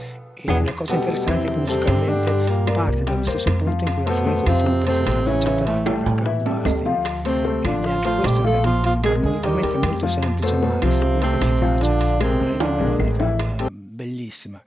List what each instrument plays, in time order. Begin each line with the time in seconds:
0.48 upright bass E2, tenor saxophone B3, grand piano D4 E4 G#4, high bongo, low conga, high timbale, claves
0.68 high bongo, high conga, high timbale, claves
0.88 trombone B2, grand piano G3 G4 A4, tenor saxophone B3, high conga, high timbale
1.08 grand piano G3 G4 A4, high bongo, high conga
1.27 upright bass E2, trombone C3, grand piano E3 E4 E5, tenor saxophone C4, high conga, low conga, high timbale, claves
1.48 high bongo, high conga, low conga
1.67 trombone C3, grand piano G3 G4 A4, tenor saxophone C4, high timbale
1.87 upright bass G2, high bongo, low bongo, high conga, high timbale, claves
2.07 trombone D3, grand piano G3 G4 G5, tenor saxophone D4, high conga
2.27 grand piano G3 G4 G5, high bongo, high conga, high timbale
2.47 trombone A#2, tenor saxophone A#3, high bongo, high conga, high timbale
2.67 grand piano A#3 A#4 D5, high bongo, high conga, high timbale, claves
2.87 upright bass C2
3.07 grand piano G3 G4 G5, high bongo, high conga, high timbale
3.27 upright bass E2, grand piano A#3 A#4 C5, high bongo, high conga, high timbale
3.46 upright bass F2, high bongo, low bongo, high conga, high timbale, claves
3.67 grand piano F3 F4 F5, high bongo, high conga
3.87 high bongo, high conga, high timbale, claves
4.06 trombone B2, grand piano A3 A4 C5, tenor saxophone B3, high conga, high timbale
4.26 grand piano A3 A4 C5, high bongo, high conga
4.46 upright bass F2, trombone C3, grand piano F3 F4 F5, tenor saxophone C4, high conga, low conga, high timbale, claves
4.66 high bongo, high conga, low conga
4.87 trombone C3, grand piano A3 A4 C5, tenor saxophone C4, high conga, high timbale
5.06 upright bass A1, high bongo, low bongo, high timbale, claves
5.26 trombone C#3, grand piano E3 E4 E5, tenor saxophone C#4, high conga
5.46 grand piano E3 E4 E5, high bongo, high timbale
5.66 trombone A2, tenor saxophone A3, high bongo, high conga, high timbale
5.86 grand piano G3 G4 A4, high bongo, high conga, high timbale, claves
6.06 upright bass A2, high timbale
6.26 grand piano E3 E4 E5, high bongo, high conga
6.45 grand piano G3 G4 A4, high bongo, high conga, low timbale
6.65 upright bass D2, high bongo, low bongo, high conga, low timbale, claves
6.85 grand piano F3 F4 F5, high bongo, low timbale
7.05 high bongo, high conga, high timbale, claves
7.25 trombone C3, grand piano A3 A4 C5, tenor saxophone C4, high conga, high timbale
7.45 grand piano A3 A4 C5, high bongo, high conga
7.64 upright bass A1, trombone D3, grand piano F3 F4 F5, tenor saxophone D4, high conga, low conga, high timbale, claves
7.84 trombone F3, tenor saxophone F4, high bongo
8.05 trombone F3, grand piano A3 A4 C5, tenor saxophone F4, high conga, high timbale
8.24 upright bass A#1, trombone G3, tenor saxophone G4, high bongo, low bongo, high timbale, low timbale, claves
8.44 grand piano F3 F4 F5, trombone A3, tenor saxophone A4, high conga
8.64 grand piano F3 F4 F5, trombone F3, tenor saxophone F4, high bongo, high timbale
8.84 trombone F3, tenor saxophone F4, high bongo, high conga, high timbale
9.03 grand piano G#3 G#4 A#4, trombone G#3, tenor saxophone G#4, high bongo, high conga, high timbale, claves
9.23 upright bass D#2, trombone G#3, tenor saxophone G#4
9.43 grand piano D#3 D#4 D#5, trombone G3, tenor saxophone G4, high bongo, high conga, high timbale
9.63 upright bass D#2, grand piano G3 G4 A#4, high bongo, high conga, high timbale
9.82 upright bass F2, high bongo, low bongo, high conga, high timbale, claves
10.03 grand piano F3 F4 F5, high bongo, high conga
10.22 high bongo, high conga, high timbale, claves
10.42 trombone B2, grand piano A3 A4 C5, tenor saxophone B3, high conga, high timbale
10.62 grand piano A3 A4 C5, high bongo, high conga
10.82 upright bass C2, trombone C3, grand piano F3 F4 F5, tenor saxophone C4, high conga, low conga, high timbale, claves
11.02 high bongo, high conga, low conga
11.22 trombone C3, grand piano A3 A4 C5, tenor saxophone C4, high timbale
11.41 upright bass A#1, high bongo, low bongo, high timbale, claves
11.61 grand piano F3 F4 F5, high conga
11.81 trombone D3, grand piano F3 F4 F5, tenor saxophone D4, high bongo, high conga, high timbale
12.01 high bongo, high conga, high timbale
12.20 trombone C3, grand piano G#3 G#4 A#4, tenor saxophone C4, high bongo, high conga, high timbale, claves
12.40 upright bass D2, high conga
12.60 trombone D3, grand piano F3 F4 F5, tenor saxophone D4, high bongo, high timbale
12.80 upright bass A#1, grand piano G#3 G#4 A#4, high bongo, low conga
12.99 upright bass A1, low bongo, low conga, low timbale, claves
13.20 grand piano E3 E4 E5, low bongo, low conga, low timbale
13.39 high bongo, high conga, high timbale, claves
13.59 grand piano G3 G4 A4, tenor saxophone C4, high conga, high timbale